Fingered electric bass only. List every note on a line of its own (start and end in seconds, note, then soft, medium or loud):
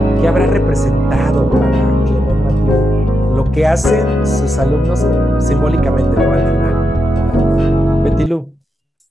0.00 1.09 G#1 medium
1.13 1.49 B1 medium
1.52 2.25 C2 medium
2.30 3.42 G#1 medium
3.46 3.81 C2 medium
3.85 4.58 C#2 medium
4.61 5.74 A#1 medium
5.78 6.14 F1 medium
6.17 6.91 F#1 medium
6.95 7.31 E1 medium
7.33 8.08 F#1 medium
8.12 8.26 A#1 medium